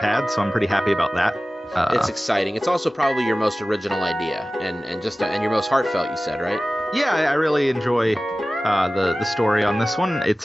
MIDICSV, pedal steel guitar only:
0, 0, Header, 1, 2, 480
1, 0, Start_track
1, 0, Tempo, 641711
1, 36, Time_signature, 4, 2, 24, 8
1, 7674, End_track
2, 0, Start_track
2, 0, Title_t, "Pedal steel guitar"
2, 0, Program_c, 0, 26
2, 26, Note_on_c, 0, 75, 78
2, 33, Note_on_c, 0, 71, 67
2, 481, Note_off_c, 0, 75, 0
2, 484, Note_off_c, 0, 71, 0
2, 526, Note_on_c, 0, 71, 57
2, 529, Note_on_c, 0, 75, 75
2, 1451, Note_off_c, 0, 71, 0
2, 1451, Note_off_c, 0, 75, 0
2, 2265, Note_on_c, 0, 83, 88
2, 2268, Note_on_c, 0, 80, 70
2, 2895, Note_off_c, 0, 83, 0
2, 2896, Note_off_c, 0, 80, 0
2, 2925, Note_on_c, 0, 82, 88
2, 2931, Note_on_c, 0, 78, 66
2, 3853, Note_off_c, 0, 78, 0
2, 3907, Note_on_c, 0, 75, 67
2, 3909, Note_off_c, 0, 82, 0
2, 3912, Note_on_c, 0, 80, 88
2, 4341, Note_off_c, 0, 75, 0
2, 4379, Note_on_c, 0, 71, 64
2, 4384, Note_on_c, 0, 77, 79
2, 4386, Note_off_c, 0, 80, 0
2, 4817, Note_off_c, 0, 71, 0
2, 4864, Note_off_c, 0, 77, 0
2, 4866, Note_on_c, 0, 71, 52
2, 4869, Note_on_c, 0, 75, 70
2, 5378, Note_off_c, 0, 75, 0
2, 5378, Note_on_c, 0, 73, 70
2, 5592, Note_off_c, 0, 71, 0
2, 5592, Note_off_c, 0, 73, 0
2, 6108, Note_on_c, 0, 70, 62
2, 6108, Note_on_c, 0, 73, 77
2, 6274, Note_off_c, 0, 70, 0
2, 6291, Note_off_c, 0, 73, 0
2, 6301, Note_on_c, 0, 73, 73
2, 6304, Note_on_c, 0, 77, 94
2, 6738, Note_off_c, 0, 73, 0
2, 6740, Note_off_c, 0, 77, 0
2, 6781, Note_on_c, 0, 77, 75
2, 6785, Note_on_c, 0, 80, 96
2, 7218, Note_off_c, 0, 77, 0
2, 7257, Note_on_c, 0, 73, 72
2, 7264, Note_off_c, 0, 80, 0
2, 7265, Note_on_c, 0, 78, 87
2, 7518, Note_off_c, 0, 73, 0
2, 7537, Note_on_c, 0, 73, 69
2, 7547, Note_off_c, 0, 78, 0
2, 7550, Note_on_c, 0, 77, 88
2, 7674, Note_off_c, 0, 73, 0
2, 7674, Note_off_c, 0, 77, 0
2, 7674, End_track
0, 0, End_of_file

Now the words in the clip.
had, so I'm pretty happy about that. Uh, It's exciting. It's also probably your most original idea, and and just and your most heartfelt. You said right? yeah, I I really enjoy uh, the the story on this one. It's